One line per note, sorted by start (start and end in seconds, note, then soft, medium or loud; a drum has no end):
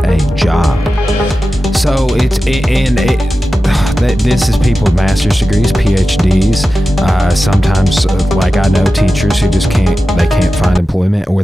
0.00 1.29 G2 medium
0.00 1.29 D3 medium
0.09 0.13 A#3 medium
0.19 0.30 G#1 loud
0.19 open hi-hat medium
0.31 0.41 G#1 medium
0.41 0.44 G#3 medium
0.41 kick loud
0.41 reverse cymbal medium
0.53 0.57 G#3 medium
0.64 0.75 G#1 loud
0.64 kick medium
0.64 open hi-hat loud
0.75 0.86 G#1 medium
0.86 0.90 G#3 medium
0.86 kick loud
0.98 1.04 G#4 medium
1.08 1.19 G#1 loud
1.08 1.13 G#3 medium
1.08 open hi-hat medium
1.20 1.30 G#1 medium
1.20 1.22 G#3 loud
1.30 10.78 G2 medium
1.30 10.78 D3 medium
1.30 kick loud
1.30 closed hi-hat medium
1.42 1.44 G3 medium
1.42 closed hi-hat medium
1.53 1.64 G1 loud
1.53 open hi-hat loud
1.64 1.75 G1 medium
1.64 1.67 G3 medium
1.64 closed hi-hat medium
1.75 1.82 G4 medium
1.75 kick loud
1.75 closed hi-hat medium
1.86 1.91 D4 medium
1.86 closed hi-hat medium
1.97 2.08 G1 loud
1.97 open hi-hat medium
2.09 2.19 G1 medium
2.09 closed hi-hat medium
2.19 2.22 G3 medium
2.19 kick loud
2.19 closed hi-hat medium
2.31 2.35 G3 medium
2.31 closed hi-hat medium
2.42 2.52 G1 loud
2.42 open hi-hat loud
2.53 2.64 G1 medium
2.53 closed hi-hat medium
2.64 kick loud
2.64 closed hi-hat medium
2.75 2.78 G3 medium
2.75 closed hi-hat medium
2.86 2.97 G1 loud
2.86 open hi-hat medium
2.98 3.08 G1 medium
2.98 3.00 G3 medium
2.98 closed hi-hat medium
3.08 3.15 G4 medium
3.08 kick loud
3.08 closed hi-hat medium
3.20 3.24 D4 medium
3.20 closed hi-hat soft
3.30 3.41 G1 loud
3.30 open hi-hat loud
3.42 3.52 G1 medium
3.42 closed hi-hat medium
3.53 3.55 G3 medium
3.53 kick loud
3.53 closed hi-hat medium
3.64 3.68 G3 medium
3.64 closed hi-hat medium
3.75 3.86 G1 loud
3.75 open hi-hat medium
3.86 3.97 G1 medium
3.86 closed hi-hat medium
3.97 kick loud
3.97 closed hi-hat medium
4.09 4.11 G3 medium
4.09 closed hi-hat medium
4.19 4.30 G1 loud
4.19 open hi-hat loud
4.31 4.41 G1 medium
4.31 4.33 G3 medium
4.31 closed hi-hat medium
4.42 4.48 G4 medium
4.42 kick loud
4.42 closed hi-hat medium
4.53 4.57 D4 medium
4.53 closed hi-hat medium
4.64 4.75 G1 loud
4.64 open hi-hat loud
4.75 4.86 G1 medium
4.75 closed hi-hat medium
4.86 4.89 G3 medium
4.86 kick loud
4.86 closed hi-hat medium
4.98 5.02 G3 medium
4.98 closed hi-hat medium
5.08 5.19 G1 loud
5.08 open hi-hat loud
5.20 5.30 G1 medium
5.20 closed hi-hat medium
5.30 kick loud
5.30 closed hi-hat medium
5.42 5.44 G3 medium
5.42 closed hi-hat medium
5.53 5.64 G1 loud
5.53 open hi-hat medium
5.64 5.75 G1 medium
5.64 5.67 G3 medium
5.64 closed hi-hat medium
5.75 5.82 G4 medium
5.75 kick loud
5.75 closed hi-hat medium
5.86 5.91 D4 medium
5.86 closed hi-hat medium
5.97 6.08 G1 loud
5.97 open hi-hat loud
6.09 6.19 G1 medium
6.09 closed hi-hat medium
6.19 6.22 G3 medium
6.19 kick loud
6.19 closed hi-hat medium
6.31 6.35 G3 medium
6.31 closed hi-hat medium
6.41 6.52 G1 loud
6.41 open hi-hat medium
6.53 6.63 G1 medium
6.53 closed hi-hat soft
6.64 kick loud
6.64 closed hi-hat medium
6.75 6.78 G3 medium
6.75 closed hi-hat soft
6.86 6.97 G1 loud
6.86 open hi-hat loud
6.97 7.08 G1 medium
6.97 7.00 G3 medium
6.97 closed hi-hat soft
7.08 7.15 G4 medium
7.08 kick loud
7.08 closed hi-hat medium
7.20 7.24 D4 medium
7.20 closed hi-hat soft
7.30 7.41 G1 loud
7.30 open hi-hat medium
7.42 7.52 G1 medium
7.42 closed hi-hat medium
7.53 7.55 G3 medium
7.53 kick loud
7.53 closed hi-hat medium
7.64 7.68 G3 medium
7.64 closed hi-hat medium
7.75 7.86 G1 loud
7.75 open hi-hat loud
7.86 7.97 G1 medium
7.86 closed hi-hat soft
7.97 kick loud
7.97 closed hi-hat medium
8.09 8.11 G3 medium
8.09 closed hi-hat medium
8.19 8.30 G1 loud
8.19 open hi-hat medium
8.31 8.41 G1 medium
8.31 8.33 G3 medium
8.31 closed hi-hat soft
8.42 kick loud
8.42 closed hi-hat medium
8.53 8.56 G#3 medium
8.53 closed hi-hat soft
8.64 8.75 G#1 loud
8.64 open hi-hat loud
8.75 8.86 G#1 medium
8.75 8.78 G#3 medium
8.75 closed hi-hat medium
8.86 8.93 G#4 medium
8.86 kick loud
8.86 closed hi-hat medium
8.98 9.02 D#4 medium
8.98 closed hi-hat soft
8.98 mid tom medium
9.08 9.19 G#1 loud
9.08 open hi-hat medium
9.20 9.30 G#1 medium
9.20 closed hi-hat soft
9.30 9.33 G#3 medium
9.30 kick loud
9.30 closed hi-hat medium
9.42 9.46 G#3 medium
9.42 closed hi-hat medium
9.53 9.64 G#1 loud
9.53 open hi-hat loud
9.64 9.75 G#1 medium
9.64 closed hi-hat medium
9.64 mid tom loud
9.75 kick loud
9.75 closed hi-hat medium
9.86 9.89 G#3 medium
9.86 closed hi-hat medium
9.97 10.08 G#1 loud
9.97 open hi-hat medium
10.09 10.19 G#1 medium
10.09 10.11 G#3 medium
10.09 closed hi-hat soft
10.19 10.26 G#4 medium
10.19 kick loud
10.19 closed hi-hat medium
10.31 10.35 D#4 medium
10.31 closed hi-hat soft
10.31 mid tom medium
10.41 10.52 G#1 medium
10.41 open hi-hat loud
10.53 10.64 G#1 medium
10.53 closed hi-hat soft
10.64 10.66 G#3 medium
10.64 kick loud
10.64 closed hi-hat medium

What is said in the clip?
a job. So it's and it, that this is people with master's degrees, PhDs. Uh, sometimes, uh, like I know teachers who just can't they can't find employment, or